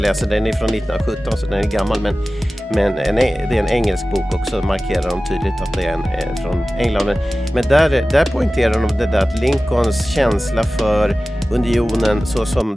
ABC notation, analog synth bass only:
X:1
M:4/4
L:1/16
Q:1/4=95
K:E
V:1 name="Analog synth bass" clef=bass
G,,,3 G,,,12- G,,, | z3 F,,,8- F,,,3 E,,,2- | E,,,2 z E,,,8- E,,,3 B,,,2 | C,,16 |
G,,,3 G,,,12- G,,, |]